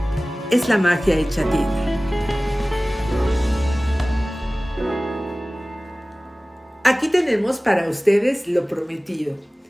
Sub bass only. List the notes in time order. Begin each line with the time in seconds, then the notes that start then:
Already playing: G#1
1.02 F1
1.45 F#1
2.98 G#1
3.15 B1
3.57 C#2
3.99 B1
4.41 E1
4.67 D#1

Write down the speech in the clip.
es la magia hecha tienda. Aquí tenemos para ustedes lo prometido.